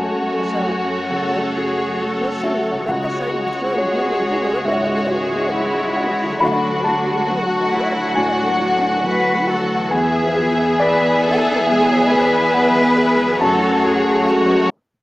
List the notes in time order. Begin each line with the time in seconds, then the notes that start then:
Already playing: F#2 A3 C#4 F#4 C#5 G#5 A5
0.22 A3
0.67 F#4
1.10 C#3 A4 F#5
1.56 F#4 G#4
2.00 A3 A4
2.43 F#4 E5
2.71 C#3
2.75 G#3
2.80 C#4
2.84 F#4
2.88 C#2 G#3 F#4 C#5 F#5
3.32 F#4
3.76 G#3 G#4 C#5
4.20 F#4
4.65 G#2 F#4 E5
5.09 F#4 G#4
5.52 G#3 E4 F#5
5.96 F#4 F#5
6.24 D3
6.29 F#3
6.33 F#4
6.40 D2 F#3 D4 F#4 F#5 B5
6.84 F#4 A5
7.30 F#3 F#4
7.73 E4 F#4
8.15 A2 D4 G#5
8.60 F#4
9.04 F#3 B4
9.47 F#4 A4 F#5
9.75 E2
9.79 B3
9.83 E4
9.88 E2 B3 G#4 B4 E5 G#5
9.93 G#4
10.36 G#4
10.80 B3 B4 D5
11.23 A4 B4
11.67 B2 G#4 E5
12.10 G#4 B4
12.54 B3 F#5
12.97 G#4
13.24 F#2
13.29 A3
13.33 C#4
13.38 F#2 A3 F#4 A4 C#5 A5
13.42 F#2 F#4
13.85 F#4 G#4
14.30 G#3 F#4